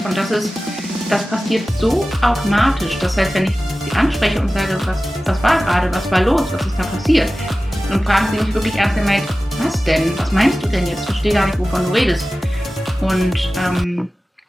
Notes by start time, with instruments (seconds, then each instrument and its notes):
Already playing: analog synth pad G2 G3 A#3 E4 A4, supersaw synth F5, riser
0.00 synth pluck G3
0.11 synth pluck D3, snare, open hi-hat
0.22 synth pluck A#3, supersaw synth F5, snare, closed hi-hat
0.34 synth pluck D3, kick, snare, closed hi-hat
0.45 synth pluck G3, snare, closed hi-hat
0.56 synth pluck A3, supersaw synth G5, kick, snare, open hi-hat
0.67 synth pluck D4, snare, closed hi-hat
0.78 synth pluck D3, kick, snare, closed hi-hat
0.84 snare
0.90 synth pluck G3, supersaw synth A5, snare, closed hi-hat
0.95 snare
1.01 synth pluck A3, snare, open hi-hat
1.06 snare
1.12 synth pluck D3, snare, closed hi-hat
1.18 snare
1.34 snare
1.46 snare
1.57 snare
1.68 synth pluck D3, analog synth pad D4 F4 A4, supersaw synth D5, kick, closed hi-hat, crash, sub drop, shaker
1.79 analog synth bass D2, synth pluck F3, closed hi-hat, shaker
1.90 analog synth bass D2, synth pluck D3, open hi-hat, shaker
2.02 analog synth bass D2, synth pluck D4, supersaw synth D5, closed hi-hat, shaker
2.13 synth pluck D3, kick, clap, closed hi-hat, shaker
2.24 analog synth bass D2, synth pluck F3, closed hi-hat, shaker
2.35 analog synth bass D2, synth pluck A3, supersaw synth D5, open hi-hat, shaker
2.46 analog synth bass D2, synth pluck F4, closed hi-hat, shaker
2.58 synth pluck D3, supersaw synth D5, kick, closed hi-hat, shaker
2.69 analog synth bass D2, synth pluck F3, closed hi-hat, shaker
2.80 analog synth bass D2, synth pluck D3, supersaw synth D5, open hi-hat, shaker
2.91 analog synth bass D2, synth pluck D4, closed hi-hat, shaker
3.02 synth pluck D3, kick, clap, closed hi-hat, shaker
3.14 analog synth bass D2, synth pluck F3, supersaw synth F5, closed hi-hat, shaker
3.25 analog synth bass D2, synth pluck A3, open hi-hat, shaker
3.36 analog synth bass D2, synth pluck F4, closed hi-hat, shaker
3.47 synth pluck D3, supersaw synth F5, kick, closed hi-hat, shaker
3.58 analog synth bass D2, synth pluck F3, closed hi-hat, shaker
3.70 analog synth bass D2, synth pluck D3, open hi-hat, shaker
3.81 analog synth bass D2, synth pluck D4, supersaw synth F5, closed hi-hat, shaker
3.92 synth pluck D3, kick, clap, closed hi-hat, shaker
4.03 analog synth bass D2, synth pluck F3, closed hi-hat, shaker
4.14 analog synth bass D2, synth pluck A3, supersaw synth D5, kick, open hi-hat, shaker
4.25 analog synth bass D2, synth pluck F4, closed hi-hat, shaker
4.37 synth pluck D3, kick, closed hi-hat, shaker
4.48 analog synth bass D2, synth pluck F3, supersaw synth E5, closed hi-hat, shaker
4.59 analog synth bass D2, synth pluck D3, open hi-hat, shaker
4.70 analog synth bass D2, synth pluck D4, closed hi-hat, shaker
4.81 synth pluck D3, kick, clap, closed hi-hat, shaker
4.93 analog synth bass D2, synth pluck F3, supersaw synth E5, closed hi-hat, shaker
5.04 analog synth bass D2, synth pluck A3, open hi-hat, shaker
5.15 analog synth bass D2, synth pluck F4, closed hi-hat, shaker
5.26 synth pluck D3, analog synth pad G3 G4 A#4 D5, supersaw synth D5, kick, closed hi-hat, shaker
5.37 analog synth bass G1, synth pluck G3, closed hi-hat, shaker
5.48 analog synth bass G1, synth pluck D3, open hi-hat, shaker
5.60 analog synth bass G1, synth pluck A#3, supersaw synth D5, closed hi-hat, shaker
5.71 synth pluck D3, kick, clap, closed hi-hat, shaker
5.82 analog synth bass G1, synth pluck G3, closed hi-hat, shaker
5.93 analog synth bass G1, synth pluck A3, supersaw synth D5, open hi-hat, shaker
6.04 analog synth bass G1, synth pluck D4, closed hi-hat, shaker
6.16 synth pluck D3, supersaw synth D5, kick, closed hi-hat, shaker
6.27 analog synth bass G1, synth pluck G3, closed hi-hat, shaker
6.38 analog synth bass G1, synth pluck D3, supersaw synth D5, open hi-hat, shaker
6.49 analog synth bass G1, synth pluck A#3, closed hi-hat, shaker
6.61 synth pluck D3, kick, clap, closed hi-hat, shaker
6.72 analog synth bass G1, synth pluck G3, supersaw synth F5, closed hi-hat, shaker
6.83 analog synth bass G1, synth pluck A3, open hi-hat, shaker
6.94 analog synth bass G1, synth pluck D4, closed hi-hat, shaker
7.05 synth pluck D3, analog synth pad E5, supersaw synth F5, kick, closed hi-hat, shaker
7.16 analog synth bass G1, synth pluck G3, closed hi-hat, shaker
7.28 analog synth bass G1, synth pluck D3, open hi-hat, shaker
7.39 analog synth bass G1, synth pluck A#3, supersaw synth F5, closed hi-hat, shaker
7.50 synth pluck D3, kick, clap, closed hi-hat, shaker
7.61 analog synth bass G1, synth pluck G3, closed hi-hat, shaker
7.72 analog synth bass G1, synth pluck A3, supersaw synth G5, kick, open hi-hat, shaker
7.84 analog synth bass G1, synth pluck D4, closed hi-hat, shaker
7.95 synth pluck D3, kick, closed hi-hat, shaker
8.06 analog synth bass G1, synth pluck G3, supersaw synth A5, closed hi-hat, shaker
8.17 analog synth bass G1, synth pluck D3, open hi-hat, shaker
8.28 analog synth bass G1, synth pluck A#3, closed hi-hat, shaker
8.40 synth pluck D3, kick, clap, closed hi-hat, shaker
8.51 analog synth bass G1, synth pluck G3, supersaw synth A5, closed hi-hat, shaker
8.62 analog synth bass G1, synth pluck A3, open hi-hat, shaker
8.73 analog synth bass G1, synth pluck D4, closed hi-hat, shaker
8.84 synth pluck D3, analog synth pad D4 F4, supersaw synth D5, kick, closed hi-hat, shaker
8.96 analog synth bass D2, synth pluck F3, closed hi-hat, shaker
9.07 analog synth bass D2, synth pluck D3, open hi-hat, shaker
9.18 analog synth bass D2, synth pluck D4, supersaw synth D5, closed hi-hat, shaker
9.29 synth pluck D3, kick, clap, closed hi-hat, shaker
9.40 analog synth bass D2, synth pluck F3, closed hi-hat, shaker
9.51 analog synth bass D2, synth pluck A3, supersaw synth D5, open hi-hat, shaker
9.63 analog synth bass D2, synth pluck F4, closed hi-hat, shaker
9.74 synth pluck D3, supersaw synth D5, kick, closed hi-hat, shaker
9.85 analog synth bass D2, synth pluck F3, closed hi-hat, shaker
9.96 analog synth bass D2, synth pluck D3, supersaw synth D5, open hi-hat, shaker
10.07 analog synth bass D2, synth pluck D4, closed hi-hat, shaker
10.19 synth pluck D3, kick, clap, closed hi-hat, shaker
10.30 analog synth bass D2, synth pluck F3, supersaw synth F5, closed hi-hat, shaker
10.41 analog synth bass D2, synth pluck A3, open hi-hat, shaker
10.52 analog synth bass D2, synth pluck F4, closed hi-hat, shaker
10.63 synth pluck D3, supersaw synth F5, kick, closed hi-hat, shaker
10.75 analog synth bass D2, synth pluck F3, closed hi-hat, shaker
10.86 analog synth bass D2, synth pluck D3, open hi-hat, shaker
10.97 analog synth bass D2, synth pluck D4, supersaw synth F5, closed hi-hat, shaker
11.08 synth pluck D3, kick, clap, closed hi-hat, shaker
11.19 analog synth bass D2, synth pluck F3, closed hi-hat, shaker
11.31 analog synth bass D2, synth pluck A3, supersaw synth D5, kick, open hi-hat, shaker
11.42 analog synth bass D2, synth pluck F4, closed hi-hat, shaker
11.53 synth pluck D3, kick, closed hi-hat, shaker
11.64 analog synth bass D2, synth pluck F3, supersaw synth E5, closed hi-hat, shaker
11.75 analog synth bass D2, synth pluck D3, open hi-hat, shaker
11.86 analog synth bass D2, synth pluck D4, closed hi-hat, shaker
11.98 synth pluck D3, kick, clap, closed hi-hat, shaker
12.09 analog synth bass D2, synth pluck F3, supersaw synth E5, closed hi-hat, shaker
12.20 analog synth bass D2, synth pluck A3, open hi-hat, shaker
12.31 analog synth bass D2, synth pluck F4, closed hi-hat, shaker
12.42 synth pluck C#3, analog synth pad C#4 E4 A4, supersaw synth C#5, kick, closed hi-hat, shaker
12.54 analog synth bass A1, synth pluck E3, closed hi-hat, shaker
12.65 analog synth bass A1, synth pluck C#3, open hi-hat, shaker
12.76 analog synth bass A1, synth pluck C#4, supersaw synth C#5, closed hi-hat, shaker
12.87 synth pluck C#3, kick, clap, closed hi-hat, shaker
12.99 analog synth bass A1, synth pluck E3, closed hi-hat, shaker
13.10 analog synth bass A1, synth pluck A3, supersaw synth C#5, open hi-hat, shaker
13.21 analog synth bass A1, synth pluck E4, closed hi-hat, shaker
13.32 synth pluck C#3, supersaw synth C#5, kick, closed hi-hat, shaker
13.43 analog synth bass A1, synth pluck E3, closed hi-hat, shaker
13.54 analog synth bass A1, synth pluck C#3, supersaw synth C#5, open hi-hat, shaker
13.66 analog synth bass A1, synth pluck C#4, closed hi-hat, shaker
13.77 synth pluck C#3, kick, clap, closed hi-hat, shaker